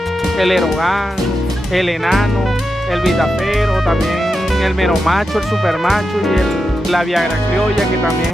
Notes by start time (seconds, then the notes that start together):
Already playing: F2 A#4
0.23 D#2, kick, snare, hi-hat pedal, ride
0.56 A#3 C#4 D#4 F4 G#4, snare, ride
0.71 C#2, kick, ride
1.18 B1 A#3 C#4 D#4 F4 A#4, kick, snare, hi-hat pedal, ride
1.34 snare
1.49 snare, ride
1.64 A#1, kick, ride
1.99 A4
2.12 G#1 A#3 C#4 E4 G#4 A#4, kick, snare, hi-hat pedal, ride
2.45 B4
2.59 A1 C#5, kick, ride
2.91 D#5
3.06 E1 A3 C#4 E4 G4 B4 E5, kick, snare, hi-hat pedal, ride
3.38 D5, ride
3.53 G#1 D#5, kick, ride
3.86 G#3 B3 D#4 F#4 A#4 C#5
4.00 D#2 D#5, kick, snare, hi-hat pedal, ride
4.18 E5
4.33 C#5, snare, ride
4.48 C#2 B4, kick, ride
4.81 G#3 B3 D#4 F#4 A#4
4.94 D#2, kick, snare, hi-hat pedal, ride
5.27 D5, snare, ride
5.42 G#2 D#5, kick, ride
5.72 muted upright bass stroke
5.76 B4
5.89 F#2 G#4, kick, snare, hi-hat pedal, ride
6.22 G#3 B3 C#4 D#4 F#4 A#4
6.37 kick, snare, crash, ride
6.69 kick
6.84 kick, snare, hi-hat pedal, ride
7.15 B3 D#4 F#4 A#4 B4 F#5, snare, ride
7.30 G#1 B2 D#3 G#3 F#4 B4 D#5 G#5, kick, ride
7.77 A#1 B3 D#4 F#4 A#4 B4 F#5, kick, snare, hi-hat pedal, ride
8.10 ride
8.24 B1 B2 D#3 G#3 F#4 B4 D#5 G#5, kick, ride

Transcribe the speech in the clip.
El erogán, el enano, el Vitafer o también el Meromacho, el Supermacho y el, la Viagra Criolla que también